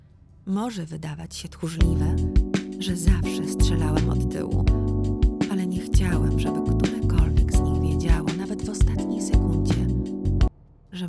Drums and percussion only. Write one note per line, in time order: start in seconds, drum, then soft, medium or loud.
1.81 kick loud
1.81 closed hi-hat medium
2.01 closed hi-hat soft
2.18 closed hi-hat medium
2.36 kick medium
2.36 closed hi-hat soft
2.54 snare loud
2.72 closed hi-hat medium
2.88 closed hi-hat medium
3.07 kick medium
3.07 closed hi-hat soft
3.25 closed hi-hat medium
3.44 closed hi-hat soft
3.59 kick medium
3.59 closed hi-hat medium
3.79 closed hi-hat soft
3.97 snare loud
4.15 closed hi-hat soft
4.32 closed hi-hat medium
4.51 closed hi-hat medium
4.67 kick medium
4.67 closed hi-hat medium
4.88 closed hi-hat soft
5.04 closed hi-hat medium
5.22 kick medium
5.22 closed hi-hat soft
5.41 snare loud
5.59 closed hi-hat soft
5.75 closed hi-hat medium
5.94 kick medium
5.94 closed hi-hat soft
6.12 closed hi-hat medium
6.31 closed hi-hat soft
6.46 closed hi-hat medium
6.66 closed hi-hat soft
6.84 snare loud
7.02 closed hi-hat soft
7.18 kick medium
7.18 open hi-hat soft
7.37 kick medium
7.37 closed hi-hat soft
7.54 kick medium
7.54 closed hi-hat medium
7.74 closed hi-hat soft
7.91 closed hi-hat medium
8.09 kick medium
8.09 snare soft
8.09 closed hi-hat soft
8.28 snare medium
8.45 closed hi-hat soft
8.61 closed hi-hat medium
8.81 kick medium
8.81 closed hi-hat soft
8.99 closed hi-hat medium
9.17 closed hi-hat soft
9.33 kick medium
9.33 closed hi-hat medium
9.53 closed hi-hat soft
9.71 snare loud
9.89 closed hi-hat soft
10.06 closed hi-hat medium
10.25 closed hi-hat soft
10.41 kick medium
10.41 closed hi-hat medium